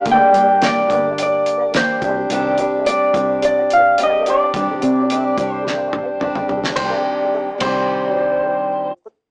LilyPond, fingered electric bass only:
\new Staff \with { instrumentName = "Fingered electric bass" } { \clef bass \time 4/4 \key c \minor \tempo 4 = 107 d,16 r16 g,4 g,,2 c,8 | c,4. c,2 r8 | g,16 r16 c4 c,2 c,8 | c,8 r4 c,2~ c,8 | }